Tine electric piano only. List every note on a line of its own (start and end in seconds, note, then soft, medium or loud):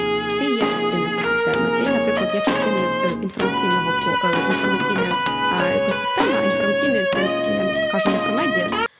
0.00 0.41 C3 medium
0.00 0.41 F3 medium
0.00 0.42 A#3 medium
0.00 0.42 D#4 medium
0.00 0.42 G#4 medium
0.61 1.34 C3 medium
0.61 1.34 F3 medium
0.61 1.35 A#3 medium
0.61 1.35 D#4 medium
0.61 1.35 G#4 medium
1.53 2.27 C3 medium
1.53 2.27 F3 medium
1.53 2.27 A#3 medium
1.53 2.27 D#4 medium
1.53 2.28 G#4 medium
2.48 3.21 C3 medium
2.48 3.21 F3 medium
2.48 3.21 A#3 medium
2.48 3.21 D#4 medium
2.48 3.21 G#4 medium
3.40 4.13 A#2 medium
3.40 4.14 D#3 medium
3.40 4.14 G#3 medium
3.40 4.14 C#4 medium
3.40 4.14 F#4 medium
4.33 5.06 A#2 medium
4.33 5.07 D#3 medium
4.33 5.07 G#3 medium
4.33 5.07 C#4 medium
4.33 5.07 F#4 medium
5.26 6.00 A#2 medium
5.26 6.00 D#3 medium
5.26 6.00 G#3 medium
5.26 6.00 C#4 medium
5.26 6.00 G#4 medium
6.19 6.92 A#2 medium
6.19 6.93 D#3 medium
6.19 6.93 G#3 medium
6.19 6.93 C#4 medium
6.19 6.93 D#4 medium
7.13 7.86 A#2 medium
7.13 7.86 D#3 medium
7.13 7.87 G#3 medium
7.13 7.87 C#4 medium
7.13 7.87 F4 medium
8.05 8.79 A#2 medium
8.05 8.79 D#3 medium
8.05 8.79 G#3 medium
8.05 8.79 C#4 medium
8.05 8.80 F4 medium